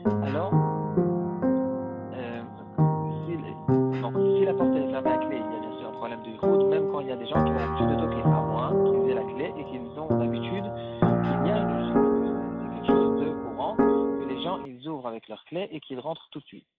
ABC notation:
X:1
M:4/4
L:1/8
Q:1/4=66
K:Bbdor
V:1 name="Upright piano" clef=bass
A,, E, F, C3 E,2 | C, G, C E3 G,2 | E,, B,, E, G,3 B,,2 | [B,,,B,,]2 [B,DA]2 [B,DA]2 [B,DA]2 |]